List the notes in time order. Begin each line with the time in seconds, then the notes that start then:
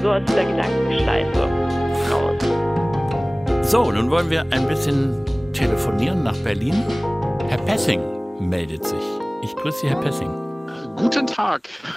Already playing: C2 C3 A#3 C4 F4 G4 C5
0.27 C2 C3 A#3 C4 E4 G#4 C5 G5, snare, clap, closed hi-hat
0.63 E4 G4 A#4, snare, closed hi-hat
0.99 G1, kick, closed hi-hat
1.32 F1 C4 F4 G#4, kick, closed hi-hat
1.70 closed hi-hat
2.04 snare, closed hi-hat
2.40 G#1 C4 F4 G#4, snare, clap
2.50 A#4
2.76 G#5, high tom
2.93 G5, mid tom
3.11 G1 F5, mid tom
3.46 F1 C4 F4 G#4, kick, closed hi-hat
3.84 closed hi-hat
4.18 closed hi-hat
4.54 G#1 C4 F4 G4, cross-stick, closed hi-hat
4.64 G#4
4.90 cross-stick, closed hi-hat
5.27 G1, kick, closed hi-hat
5.59 C4 F4, kick, closed hi-hat
5.63 F1 G4
5.69 G#4
5.98 closed hi-hat
6.34 cross-stick, closed hi-hat
6.69 G#1 C4 F4, snare
6.86 G#4, snare
7.03 F4 A#4 A#5
7.21 G4 C5 G#5, mid tom
7.39 G1 F4 A#4 F5, mid tom
7.58 G4 C5, floor tom
7.74 G#3 C4 D#4 F4 B4
7.84 C5
8.80 G#3 C4 D#4 F4
8.85 G#4 A#4
9.20 A#4
9.57 C5
9.88 E3 A#3 C4 E4 G4
9.92 C5
10.97 A#3 C4 D#4 G4 C5
11.05 E4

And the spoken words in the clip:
so aus dieser Gedankenschleife raus. So, nun wollen wir ein bisschen telefonieren nach Berlin. Herr Pessing meldet sich. Ich grüße Sie, Herr Pessing. Guten Tag.